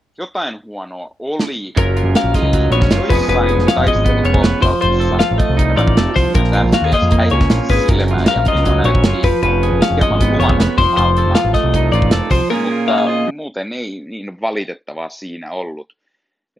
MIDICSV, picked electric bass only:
0, 0, Header, 1, 2, 480
1, 0, Start_track
1, 0, Key_signature, 6, "major"
1, 0, Tempo, 382897
1, 310, Time_signature, 4, 2, 24, 8
1, 16685, End_track
2, 0, Start_track
2, 0, Title_t, "Picked electric bass"
2, 0, Program_c, 0, 34
2, 2217, Note_on_c, 0, 30, 80
2, 2544, Note_off_c, 0, 30, 0
2, 2555, Note_on_c, 0, 30, 81
2, 2674, Note_off_c, 0, 30, 0
2, 2806, Note_on_c, 0, 34, 69
2, 2920, Note_off_c, 0, 34, 0
2, 3037, Note_on_c, 0, 37, 78
2, 3372, Note_off_c, 0, 37, 0
2, 3387, Note_on_c, 0, 34, 86
2, 3617, Note_off_c, 0, 34, 0
2, 3628, Note_on_c, 0, 30, 77
2, 3749, Note_off_c, 0, 30, 0
2, 3888, Note_on_c, 0, 29, 87
2, 4000, Note_off_c, 0, 29, 0
2, 4116, Note_on_c, 0, 29, 95
2, 4450, Note_off_c, 0, 29, 0
2, 4476, Note_on_c, 0, 29, 92
2, 4593, Note_off_c, 0, 29, 0
2, 4730, Note_on_c, 0, 29, 78
2, 4841, Note_off_c, 0, 29, 0
2, 4948, Note_on_c, 0, 32, 67
2, 5285, Note_off_c, 0, 32, 0
2, 5309, Note_on_c, 0, 29, 84
2, 5537, Note_off_c, 0, 29, 0
2, 5568, Note_on_c, 0, 29, 76
2, 5679, Note_off_c, 0, 29, 0
2, 5796, Note_on_c, 0, 29, 95
2, 5912, Note_off_c, 0, 29, 0
2, 6060, Note_on_c, 0, 29, 89
2, 6382, Note_off_c, 0, 29, 0
2, 6409, Note_on_c, 0, 29, 79
2, 6519, Note_off_c, 0, 29, 0
2, 6658, Note_on_c, 0, 33, 68
2, 6764, Note_off_c, 0, 33, 0
2, 6887, Note_on_c, 0, 36, 74
2, 7215, Note_off_c, 0, 36, 0
2, 7242, Note_on_c, 0, 33, 84
2, 7464, Note_off_c, 0, 33, 0
2, 7491, Note_on_c, 0, 29, 83
2, 7601, Note_off_c, 0, 29, 0
2, 7723, Note_on_c, 0, 36, 83
2, 7837, Note_off_c, 0, 36, 0
2, 7955, Note_on_c, 0, 34, 83
2, 8289, Note_off_c, 0, 34, 0
2, 8319, Note_on_c, 0, 34, 84
2, 8435, Note_off_c, 0, 34, 0
2, 8544, Note_on_c, 0, 39, 76
2, 8667, Note_off_c, 0, 39, 0
2, 8802, Note_on_c, 0, 41, 80
2, 9134, Note_off_c, 0, 41, 0
2, 9170, Note_on_c, 0, 37, 77
2, 9390, Note_off_c, 0, 37, 0
2, 9399, Note_on_c, 0, 34, 77
2, 9516, Note_off_c, 0, 34, 0
2, 9649, Note_on_c, 0, 32, 82
2, 9762, Note_off_c, 0, 32, 0
2, 9882, Note_on_c, 0, 30, 85
2, 10215, Note_off_c, 0, 30, 0
2, 10241, Note_on_c, 0, 30, 86
2, 10357, Note_off_c, 0, 30, 0
2, 10480, Note_on_c, 0, 34, 69
2, 10597, Note_off_c, 0, 34, 0
2, 10713, Note_on_c, 0, 37, 70
2, 11051, Note_off_c, 0, 37, 0
2, 11083, Note_on_c, 0, 34, 84
2, 11308, Note_off_c, 0, 34, 0
2, 11319, Note_on_c, 0, 30, 83
2, 11438, Note_off_c, 0, 30, 0
2, 11573, Note_on_c, 0, 29, 85
2, 11686, Note_off_c, 0, 29, 0
2, 11816, Note_on_c, 0, 29, 99
2, 12145, Note_off_c, 0, 29, 0
2, 12181, Note_on_c, 0, 29, 89
2, 12290, Note_off_c, 0, 29, 0
2, 12418, Note_on_c, 0, 29, 70
2, 12529, Note_off_c, 0, 29, 0
2, 12661, Note_on_c, 0, 32, 67
2, 12989, Note_off_c, 0, 32, 0
2, 13029, Note_on_c, 0, 29, 85
2, 13244, Note_off_c, 0, 29, 0
2, 13265, Note_on_c, 0, 29, 75
2, 13374, Note_off_c, 0, 29, 0
2, 13508, Note_on_c, 0, 29, 91
2, 13615, Note_off_c, 0, 29, 0
2, 13755, Note_on_c, 0, 29, 83
2, 14077, Note_off_c, 0, 29, 0
2, 14110, Note_on_c, 0, 29, 89
2, 14217, Note_off_c, 0, 29, 0
2, 14348, Note_on_c, 0, 33, 68
2, 14457, Note_off_c, 0, 33, 0
2, 14585, Note_on_c, 0, 36, 72
2, 14912, Note_off_c, 0, 36, 0
2, 14949, Note_on_c, 0, 33, 86
2, 15166, Note_off_c, 0, 33, 0
2, 15178, Note_on_c, 0, 29, 76
2, 15291, Note_off_c, 0, 29, 0
2, 15427, Note_on_c, 0, 36, 92
2, 15537, Note_off_c, 0, 36, 0
2, 16685, End_track
0, 0, End_of_file